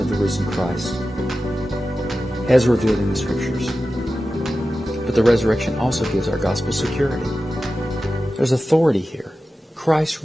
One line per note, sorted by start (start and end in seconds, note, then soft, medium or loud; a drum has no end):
0.00 1.55 D3 medium
0.00 1.54 F#3 medium
0.00 0.10 A3 medium
0.00 1.54 B3 medium
0.00 0.10 D4 medium
0.00 0.11 F#4 medium
0.12 0.46 G1 loud
0.12 0.74 G2 medium
0.12 1.67 F#3 medium
0.12 0.40 G3 medium
0.12 0.40 B3 medium
0.12 1.68 B3 medium
0.12 1.68 D4 medium
0.12 0.40 D4 medium
0.12 1.67 F#4 medium
0.12 0.40 F#4 medium
0.12 1.67 B4 medium
0.12 0.41 B4 medium
0.12 tambourine medium
0.39 tambourine medium
0.46 0.78 G3 medium
0.46 0.49 A#3 medium
0.46 0.78 D4 medium
0.46 0.78 F#4 medium
0.46 0.78 A4 loud
0.50 0.86 A1 medium
0.50 0.80 B3 medium
0.50 clap loud
0.50 tambourine loud
0.77 tambourine medium
0.84 1.07 G3 medium
0.84 1.07 B3 medium
0.84 1.07 D4 medium
0.84 1.07 F#4 medium
0.84 1.07 D5 loud
0.91 1.14 B1 loud
0.91 tambourine medium
1.17 1.29 C2 medium
1.17 1.34 G3 medium
1.17 1.34 B3 medium
1.17 1.34 D4 medium
1.17 1.68 D4 medium
1.17 1.34 F#4 medium
1.17 1.68 F#4 medium
1.17 1.34 B4 loud
1.17 1.68 B4 loud
1.17 tambourine medium
1.30 1.64 G#1 medium
1.30 clap loud
1.30 tambourine loud
1.43 1.65 G3 medium
1.43 1.65 B3 medium
1.43 1.65 D4 medium
1.43 1.65 F#4 medium
1.43 1.66 D5 loud
1.57 tambourine medium
1.69 2.04 G1 loud
1.69 2.33 G2 medium
1.69 1.98 G3 medium
1.69 2.49 G3 medium
1.69 1.98 B3 medium
1.69 2.49 B3 medium
1.69 1.98 D4 medium
1.69 2.49 D4 medium
1.69 1.98 F#4 medium
1.69 1.97 F#4 medium
1.69 2.49 F#4 medium
1.69 2.49 B4 medium
1.69 1.99 B4 medium
1.69 1.98 B4 medium
1.69 1.98 D5 loud
1.69 tambourine medium
1.96 2.47 D4 medium
1.96 2.47 F#4 medium
1.96 2.52 B4 loud
1.96 tambourine medium
2.03 2.26 G3 medium
2.03 2.26 B3 medium
2.03 2.26 D4 medium
2.03 2.26 F#4 medium
2.03 2.26 A4 medium
2.10 2.44 B1 medium
2.10 clap loud
2.10 tambourine loud
2.35 2.46 G3 medium
2.35 2.46 B3 medium
2.35 2.46 D4 medium
2.35 2.46 F#4 medium
2.35 2.46 B4 medium
2.35 tambourine medium
2.48 2.83 D2 medium
2.48 2.87 D3 medium
2.48 2.87 F3 medium
2.48 2.77 A3 medium
2.48 2.87 A3 medium
2.48 2.87 C4 medium
2.48 2.89 C4 medium
2.48 2.77 C4 medium
2.48 2.87 D4 medium
2.48 2.78 D4 medium
2.48 2.87 F4 medium
2.48 2.78 F4 medium
2.48 2.56 G#4 medium
2.48 2.87 A4 medium
2.48 2.78 C5 medium
2.48 tambourine medium
2.55 2.92 A4 medium
2.75 tambourine medium
2.82 2.89 A3 medium
2.82 2.89 C4 medium
2.82 2.89 D4 medium
2.82 2.90 F4 medium
2.82 2.90 G4 medium
2.88 3.11 G1 loud
2.88 3.26 G2 medium
2.88 3.28 F3 medium
2.88 3.28 A3 medium
2.88 3.27 B3 medium
2.88 3.26 B3 medium
2.88 3.28 D4 medium
2.88 3.26 D4 medium
2.88 2.95 F#4 medium
2.88 3.30 G4 medium
2.88 clap loud
2.88 tambourine loud
2.93 3.31 G4 medium
3.01 3.23 G3 medium
3.01 3.23 B3 medium
3.01 3.23 D4 medium
3.01 3.23 F4 medium
3.01 3.24 A4 medium
3.15 3.27 C#2 medium
3.15 tambourine medium
3.28 3.62 C2 loud
3.28 3.90 C3 medium
3.28 4.06 E3 medium
3.28 4.05 G3 medium
3.28 3.56 G3 medium
3.28 3.56 B3 medium
3.28 4.06 B3 medium
3.28 3.54 B3 medium
3.28 3.56 C4 medium
3.28 3.56 E4 medium
3.28 4.06 E4 medium
3.28 3.96 E4 medium
3.28 3.42 G4 loud
3.28 4.06 B4 medium
3.28 3.56 B4 medium
3.28 tambourine medium
3.54 4.05 B3 medium
3.54 3.97 F#4 loud
3.54 tambourine medium
3.61 3.84 G3 medium
3.61 3.84 B3 medium
3.61 3.84 C4 medium
3.61 3.84 E4 medium
3.61 3.85 B4 medium
3.68 4.02 B1 medium
3.68 clap loud
3.68 tambourine loud
3.92 4.04 G3 medium
3.92 4.70 G3 medium
3.92 4.33 A#3 medium
3.92 4.04 B3 medium
3.92 4.04 C4 medium
3.92 4.04 E4 medium
3.92 4.04 B4 medium
3.92 tambourine medium
3.97 4.33 E4 loud
4.06 4.29 C#2 loud
4.06 4.69 C#3 medium
4.06 4.85 G3 medium
4.06 4.35 G3 medium
4.06 4.84 A#3 medium
4.06 4.35 A#3 medium
4.06 4.85 C#4 medium
4.06 4.35 C#4 medium
4.06 4.85 E4 medium
4.06 4.35 E4 medium
4.06 4.14 F#4 medium
4.06 4.35 A#4 medium
4.06 tambourine medium
4.11 4.85 G4 medium
4.33 4.45 E2 medium
4.33 4.83 A#3 medium
4.33 4.83 E4 medium
4.33 4.84 G4 loud
4.33 tambourine medium
4.40 4.53 G3 medium
4.40 4.53 A#3 medium
4.40 4.54 C#4 medium
4.40 4.54 E4 medium
4.40 4.54 C5 medium
4.46 4.81 D#2 loud
4.46 clap loud
4.46 tambourine loud
4.59 4.81 G3 medium
4.59 4.81 A#3 medium
4.59 4.81 C#4 medium
4.59 4.81 E4 medium
4.59 4.81 A#4 medium
4.74 tambourine medium
4.85 5.20 D2 loud
4.85 5.48 D3 medium
4.85 5.63 B3 medium
4.85 5.64 D4 medium
4.85 5.14 D4 medium
4.85 5.25 D4 medium
4.85 5.64 G4 medium
4.85 5.14 G4 medium
4.85 5.25 G4 medium
4.85 5.14 B4 medium
4.85 5.13 B4 loud
4.85 tambourine medium
5.12 5.27 B4 loud
5.12 tambourine medium
5.19 5.42 D4 medium
5.19 5.42 G4 medium
5.19 5.42 D5 medium
5.26 5.49 B1 medium
5.26 5.63 D4 medium
5.26 5.63 G4 medium
5.26 5.61 B4 loud
5.26 clap loud
5.26 tambourine loud
5.51 5.64 C2 medium
5.51 5.62 D4 medium
5.51 5.62 G4 medium
5.51 5.62 D5 medium
5.51 tambourine medium
5.61 5.66 D5 loud
5.66 5.88 D2 loud
5.66 6.28 D3 medium
5.66 6.43 A3 medium
5.66 5.93 D4 medium
5.66 6.44 D4 medium
5.66 6.44 F#4 medium
5.66 5.94 F#4 medium
5.66 5.98 F#4 medium
5.66 5.99 A4 medium
5.66 5.94 A4 medium
5.66 5.97 D5 loud
5.66 tambourine medium
5.92 6.04 E2 medium
5.92 tambourine medium
5.98 6.31 D4 medium
5.98 6.12 D4 medium
5.98 6.12 F#4 medium
5.98 6.30 F#4 medium
5.98 6.12 A4 medium
5.98 6.33 A4 loud
6.05 6.28 A1 medium
6.05 clap loud
6.05 tambourine loud
6.18 6.40 D4 medium
6.18 6.40 F#4 medium
6.18 6.40 A4 medium
6.32 6.43 G#1 medium
6.32 7.60 D4 medium
6.32 7.60 F#4 medium
6.32 7.60 B4 medium
6.32 tambourine medium
6.45 6.79 G1 loud
6.45 7.07 G2 medium
6.45 8.00 G3 medium
6.45 6.73 G3 medium
6.45 6.73 B3 medium
6.45 8.01 B3 medium
6.45 8.00 D4 medium
6.45 6.73 D4 medium
6.45 8.00 F#4 medium
6.45 6.73 F#4 medium
6.45 8.00 B4 medium
6.45 6.73 B4 medium
6.45 tambourine medium
6.72 tambourine medium
6.78 7.01 G3 medium
6.78 7.01 B3 medium
6.78 7.01 D4 medium
6.78 7.01 F#4 medium
6.78 7.01 A4 loud
6.86 7.19 B1 medium
6.86 clap loud
6.86 tambourine loud
7.10 7.21 G3 medium
7.10 7.21 B3 medium
7.10 7.21 D4 medium
7.10 7.21 F#4 medium
7.10 7.21 A4 loud
7.10 tambourine medium
7.23 7.58 A1 loud
7.23 7.51 G3 medium
7.23 7.51 B3 medium
7.23 7.52 D4 medium
7.23 7.51 F#4 medium
7.23 7.52 A4 loud
7.23 tambourine medium
7.51 tambourine medium
7.56 7.70 G3 loud
7.56 7.70 B3 medium
7.56 7.70 D4 medium
7.56 7.70 F#4 medium
7.56 7.70 D5 loud
7.63 7.86 A1 loud
7.63 clap loud
7.63 tambourine loud
7.76 7.98 G3 medium
7.76 7.98 B3 medium
7.76 7.98 D4 medium
7.76 7.98 F#4 medium
7.76 7.98 B4 loud
7.90 8.01 G#1 medium
7.90 tambourine medium
8.01 8.28 G1 loud
8.01 8.27 G2 medium
8.01 8.26 G3 medium
8.01 8.28 G3 medium
8.01 8.26 D4 medium
8.01 8.27 D4 medium
8.01 8.27 F#4 medium
8.01 8.28 F#4 medium
8.01 8.28 G4 medium
8.01 8.27 B4 medium
8.01 8.28 B4 medium
8.01 clap medium